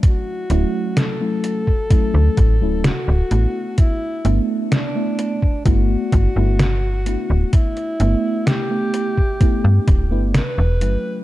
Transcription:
<<
  \new Staff \with { instrumentName = "Alto saxophone" } { \time 4/4 \key g \lydian \tempo 4 = 64 fis'4 a'2 fis'4 | e'8 r8 d'4 fis'2 | e'4 g'4. r8 b'4 | }
  \new Staff \with { instrumentName = "FM electric piano" } { \time 4/4 \key g \lydian <fis a cis' e'>8 <fis a cis' e'>8. <fis a cis' e'>8 r16 <fis a cis' e'>8. <fis a cis' e'>16 r8 <a b d' e'>8~ | <a b d' e'>8 <a b d' e'>8. <a b d' e'>8 r16 <a b d' e'>8. <a b d' e'>16 r8 <a b d' e'>8~ | <a b d' e'>8 <a b d' e'>8. <a b d' e'>8 r16 <a b d' e'>8. <a b d' e'>16 r8 <fis a cis' e'>8 | }
  \new Staff \with { instrumentName = "FM bass" } { \clef bass \time 4/4 \key g \lydian r8 d,,16 r4. d,16 a,,16 d,,16 r16 d,,16 a,,16 r16 | r8 g,,16 r4 r16 g,,16 r16 g,,16 g,,8. r16 d,,16 | r8 g,,16 r4. g,16 d,,16 g,,16 r16 e,,16 g,,16 r16 | }
  \new DrumStaff \with { instrumentName = "Drums" } \drummode { \time 4/4 <hh bd>8 hh8 <hh sn>8 hh16 bd16 <hh bd>8 <hh bd>8 <hh sn>8 hh8 | <hh bd>8 hh8 <hh sn>8 hh16 bd16 <hh bd>8 <hh bd>8 <hh sn>8 hh8 | <hh bd>16 hh16 hh8 <hh sn>8 hh16 bd16 <hh bd>8 <hh bd>8 <hh sn>8 hh8 | }
>>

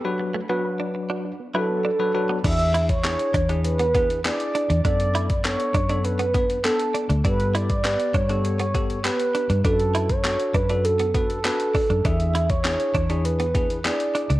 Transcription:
<<
  \new Staff \with { instrumentName = "Soft synth lead" } { \time 4/4 \key e \dorian \tempo 4 = 100 r2 r8 a'4. | e''8. cis''4~ cis''16 b'4 d''4 | d''4 cis''4 b'4 a'8. r16 | b'8 d''4 cis''4. b'4 |
a'8. cis''8. b'8 a'8 a'4. | e''8. cis''4~ cis''16 b'4 d''4 | }
  \new Staff \with { instrumentName = "Tine electric piano" } { \time 4/4 \key e \dorian <fis d' fis' b'>8 r16 <fis d' fis' b'>4~ <fis d' fis' b'>16 r8 <fis d' fis' b'>8 r16 <fis d' fis' b'>16 <fis d' fis' b'>8 | <d' e' gis'>8. r16 <d' e' gis'>8 r16 <d' e' gis'>8 r16 <d' e' gis'>8 <d' e' gis'>8. r16 | <b d' a'>8. r16 <b d' a'>8 r16 <b d' a'>8 r16 <b d' b'>8 <b d' a'>8. r16 | <b g' a'>8. r16 <b g' b'>8 r16 <b g' a'>8 r16 <b g' a'>8 <b g' b'>8. r16 |
<d' fis' b'>8. r16 <d' fis' a'>8 r16 <d' fis' a'>8 r16 <d' fis' b'>8 <d' fis' b'>8. r16 | <d' e' gis'>8. r16 <d' e' gis'>8 r16 <d' e' gis'>8 r16 <d' e' gis'>8 <d' e' gis'>8. r16 | }
  \new Staff \with { instrumentName = "Clean electric guitar" } { \time 4/4 \key e \dorian r8 a16 b16 r16 d'16 r16 d'16 r8 e'16 r16 d'16 r8 b16 | d'16 r16 e'16 r8. d'16 d'16 r16 b16 b16 r8. d'16 d'16 | d'16 r16 e'16 r8. d'16 d'16 r16 b16 b16 r8. d'16 d'16 | d'16 r16 e'16 r8. d'16 d'16 r16 b16 b16 r8. d'16 d'16 |
d'16 r16 e'16 r8. d'16 d'16 r16 b16 b16 r8. d'16 d'16 | d'16 r16 e'16 r8. d'16 d'16 r16 b16 b16 r8. d'16 d'16 | }
  \new Staff \with { instrumentName = "Synth pluck" } { \time 4/4 \key e \dorian fis16 b16 d'16 fis'16 b'16 d''16 r16 fis'16 d'16 b16 fis16 b16 d'16 r16 b'16 d''16 | r1 | r1 | r1 |
r1 | r1 | }
  \new Staff \with { instrumentName = "Fingered electric bass" } { \clef bass \time 4/4 \key e \dorian r1 | e,4. e,2 r16 e,16 | fis,4. fis,2 r16 d,16 | g,4. g,2 r16 g,16 |
fis,4. fis,2 r16 fis,16 | e,4. e,2 r16 cis,16 | }
  \new DrumStaff \with { instrumentName = "Drums" } \drummode { \time 4/4 r4 r4 r4 r4 | <cymc hh bd>16 hh16 hh16 <hh bd>16 <hc hh sn>16 hh16 <hh bd>16 hh16 hh16 hh16 <hh bd>16 hh16 <hc hh sn>16 hh16 hh16 hh16 | <hh bd>16 hh16 hh16 <hh bd>16 <hc hh sn>16 hh16 <hh bd>16 hh16 hh16 hh16 <hh bd>16 hh16 <hc hh sn>16 hh16 hh16 hh16 | <hh bd>16 hh16 hh16 <hh bd>16 <hc hh sn>16 hh16 <hh bd>16 hh16 hh16 hh16 <hh bd>16 hh16 <hc hh sn>16 hh16 hh16 hh16 |
<hh bd>16 hh16 hh16 <hh bd>16 <hc hh sn>16 hh16 <hh bd>16 hh16 hh16 hh16 <hh bd>16 hh16 <hc hh sn>16 hh16 <hho bd>16 hh16 | <hh bd>16 hh16 hh16 <hh bd>16 <hc hh sn>16 hh16 <hh bd>16 hh16 hh16 hh16 <hh bd>16 hh16 <hc hh sn>16 hh16 hh16 hh16 | }
>>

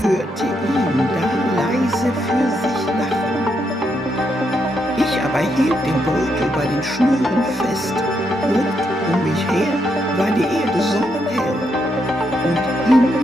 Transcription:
<<
  \new Staff \with { instrumentName = "Synth texture" } { \time 4/4 \key g \minor \tempo 4 = 127 <a' a''>1~ | <a' a''>1~ | <a' a''>1~ | <a' a''>1~ |
<a' a''>1~ | <a' a''>1~ | <a' a''>1 | }
  \new Staff \with { instrumentName = "Grand piano" } { \time 4/4 \key g \minor <bes a' g''>16 r8 <bes a' g''>8. <bes a' g''>16 r16 <bes a' g''>16 r16 <bes a' g''>8. <bes a' bes''>16 r8 | <bes a' g''>16 r8 <bes a' g''>8. <bes a' g''>16 r16 <bes a' g''>16 r16 <bes a' g''>8. <bes a' bes''>16 r8 | <ees' c'' g''>16 r8 <ees' c'' g''>8. <ees' c'' g''>16 r16 <ees' c'' g''>16 r16 <ees' c'' g''>8. <ees' c'' bes''>16 r8 | <ees' c'' g''>16 r8 <ees' c'' g''>8. <ees' c'' g''>16 r16 <ees' c'' g''>16 r8 <ees' c'' g''>16 r16 <ees' c'' a''>16 <ees' c'' a''>16 r16 |
<bes a' g''>16 r8 <bes a' g''>8. <bes a' g''>16 r16 <bes a' g''>16 r16 <bes a' g''>8. <bes a' bes''>16 r8 | <bes a' g''>16 r8 <bes a' g''>8. <bes a' g''>16 r16 <bes a' g''>16 r16 <bes a' g''>8. <bes a' bes''>16 r8 | <ees' c'' g''>16 r8 <ees' c'' g''>8. <ees' c'' g''>16 r16 <ees' c'' g''>16 r16 <ees' c'' g''>8. <ees' c'' bes''>16 r8 | }
  \new Staff \with { instrumentName = "Synth arpeggio sound" } { \time 4/4 \key g \minor g'16 g16 g16 r16 g16 g16 g16 d'16 g16 g16 r16 g16 g16 f'16 g16 g16 | bes'16 d'16 d'16 r16 d'16 d'16 d'16 g'16 d'16 d'16 r16 d'16 d'16 a'16 d'16 d'16 | g'16 c'16 c'16 r16 c'16 c'16 c'16 ees'16 c'16 c'16 r16 c'16 c'16 f'16 c'16 c'16 | c''16 c'16 c'16 r16 c'16 c'16 c'16 bes'16 c'16 c'16 r16 c'16 c'16 f'16 c'16 c'16 |
g'16 g16 g16 r16 g16 g16 g16 d'16 g16 g16 r16 g16 g16 f'16 g16 g16 | bes'16 d'16 d'16 r16 d'16 d'16 d'16 g'16 d'16 d'16 r16 d'16 d'16 a'16 d'16 d'16 | c''16 c'16 c'16 r16 c'16 c'16 c'16 a'16 c'16 c'16 r16 c'16 c'16 bes'16 c'16 c'16 | }
  \new Staff \with { instrumentName = "Supersaw synth" } { \time 4/4 \key g \minor << { a'1 | g'1~ | g'1~ | g'1 |
a'1~ | a'1 | g'1 | } \\ { <g, g bes d'>1~ | <g, g bes d'>1 | <c, c ees'>1~ | <c, c ees'>1 |
<g, bes d'>1~ | <g, bes d'>1 | <c, c g ees'>1 | } >> }
>>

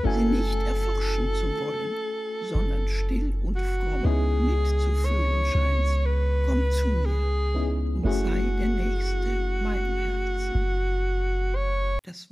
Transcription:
<<
  \new Staff \with { instrumentName = "Alto saxophone" } { \time 4/4 \key fis \dorian \tempo 4 = 60 a'2. r8 fis'8 | gis'4 cis''4 b'4 gis'8. r16 | fis'2.~ fis'8 cis''8 | }
  \new Staff \with { instrumentName = "FM electric piano" } { \time 4/4 \key fis \dorian <a cis' e' fis' gis''>1 | <b cis' dis' e' gis'>2.~ <b cis' dis' e' gis'>8 <b cis' dis' e' gis'>8 | <a cis' e' fis' gis'>1 | }
  \new Staff \with { instrumentName = "808-style bass" } { \clef bass \time 4/4 \key fis \dorian fis,,4. r4 fis,,4. | cis,4. cis,2~ cis,8 | fis,,2~ fis,,8 fis,,4. | }
>>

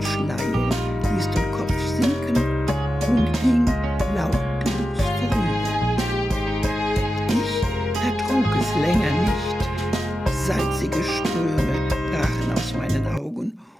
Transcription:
<<
  \new Staff \with { instrumentName = "Violin section" } { \time 4/4 \key f \minor \tempo 4 = 91 r1 | r2. r8 f'8 | aes'4 g'8 g'8 aes'4 bes'4 | aes'2.~ aes'8 r8 |
r1 | }
  \new Staff \with { instrumentName = "Clean electric guitar" } { \time 4/4 \key f \minor g'16 r8 g'16 f'16 r8 ees'16 r8 ees'8 r4 | aes'16 r8 f'16 ees'16 r8 des'16 r8 bes8. r8. | aes'16 r8 aes'16 f'16 r8 ees'16 r8 ees'8 r4 | aes'16 r8 aes'16 f'16 r8 ees'16 r8 f'8. r8. |
g'16 r8 g'16 f'16 r8 ees'16 r8 ees'8 r4 | }
  \new Staff \with { instrumentName = "Grand piano" } { \time 4/4 \key f \minor <g ees' bes'>8 <g ees' bes'>8 <g ees' f'>8 <g ees' f'>8 <g ees' bes'>8 <g ees' bes'>8 <g ees' des''>8 <g ees' c''>8 | <aes f' des''>8 <aes f' des''>8 <aes f' c''>8 <aes f' ees''>8 <aes f' des''>8 <aes f' des''>8 <aes f' g'>8 <aes f' des''>8 | <aes ees' c''>8 <aes ees' ees''>8 <aes ees' c''>8 <aes ees' c''>8 <aes ees' c''>8 <aes ees' c''>8 <aes ees' c''>8 <aes f' c''>8~ | <aes f' c''>8 <aes f' c''>8 <aes f' ees''>8 <aes f' c''>8 <aes f' bes'>8 <aes f' c''>8 <aes f' ees''>8 <g ees' c''>8~ |
<g ees' c''>8 <g ees' c''>8 <g ees' f'>8 <g ees' c''>8 <g ees' c''>8 r8 f''16 <c'' ees''>8 c''16 | }
  \new Staff \with { instrumentName = "Grand piano" } { \clef bass \time 4/4 \key f \minor g,4 r2. | aes,4. r2 r8 | <aes, ees>4. r2 c8~ | c4 r2 r8 g,8~ |
g,4 r2. | }
  \new Staff \with { instrumentName = "Picked electric bass" } { \clef bass \time 4/4 \key f \minor g,,8. bes,,8. g,,4 f,,4 c,8 | des,8. ees,8. des,4 c,4 g,,8 | aes,,8. bes,,8. aes,,4 g,,4 f,,8~ | f,,8. aes,,8. f,,4 f,,4 c,8~ |
c,8. bes,,8. c,4 bes,,4 aes,,8 | }
  \new DrumStaff \with { instrumentName = "Drums" } \drummode { \time 4/4 hh8 hh8 <hh sn>8 <hh bd>8 <hh bd>8 <hh bd>8 <hh sn>8 hh8 | hh8 hh8 <hh sn>8 <hh bd>8 <hh bd>8 <hh bd>8 <hh sn>8 <hh bd>8 | <hh bd>8 hh8 <hh sn>8 <hh bd>8 <hh bd>8 <hh bd>8 <hh sn>8 <hh bd>8 | hh8 hh8 <hh sn>8 <hh bd>8 <hh bd>8 <hh bd>16 sn16 <hh sn>8 <hh bd>8 |
hh8 hh8 <hh sn>8 <hh bd>8 <hh bd>8 <hh bd>16 sn16 <hh sn>8 hh8 | }
>>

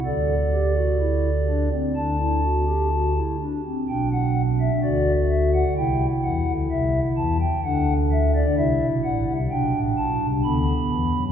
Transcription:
<<
  \new Staff \with { instrumentName = "Pipe organ" } { \time 4/4 \key g \major \tempo 4 = 64 << { d''2 a''4. r8 | g''16 fis''8 e''16 d''8 e''16 fis''16 g''8 fis''8 e''8 a''16 g''16 | fis''8 e''16 d''16 e''8 fis''8 g''8 a''8 b''4 | } \\ { a'8 g'16 fis'16 e'8 d'16 c'16 d'16 e'16 fis'16 g'16 fis'16 e'16 d'16 c'16 | d'4 fis'4 e'2 | d'4 e'4 d'4 b4 | } >> }
  \new Staff \with { instrumentName = "Pipe organ" } { \clef bass \time 4/4 \key g \major <d, d>2 <d, d>4. r8 | <b,, b,>4 <d, d>4 <c, c>8 <e, e>16 <d, d>16 <c, c>8 <e, e>8 | <d, d>4 <c, c>16 <b,, b,>16 <a,, a,>16 <c, c>16 <b,, b,>16 <a,, a,>16 <b,, b,>16 <c, c>16 <d, d>8 <e, e>16 <fis, fis>16 | }
>>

